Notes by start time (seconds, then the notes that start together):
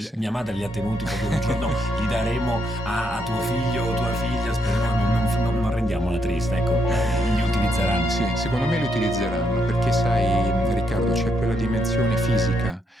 0.29 A#1 F4 C#5 F5 A#5
0.98 B5
1.66 C#6 F6
3.05 A#1 F4 C#5 F5 A#5
5.80 A#1 A#2 F4 C#5 F5 A#5
6.16 C#5
6.49 B5
6.85 C#5 A5
7.19 F5
8.56 A#1 A#2 F4 C#5 D#5 F5
9.26 C#5
10.98 A#3 A#4
11.32 A#1 A#2 F#4 A#4 C#5 G6 A#6
11.68 C#5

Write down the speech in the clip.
sì, mia madre li ha tenuti perché un giorno li daremo a, a, tuo figlio o tua figlia, speriamo, non, non, non, non rendiamola triste, ecco, li utilizzeremo utilizzeranno. Sì, secondo me li utilizzeranno perché sai Riccardo c'è quella dimensione fisica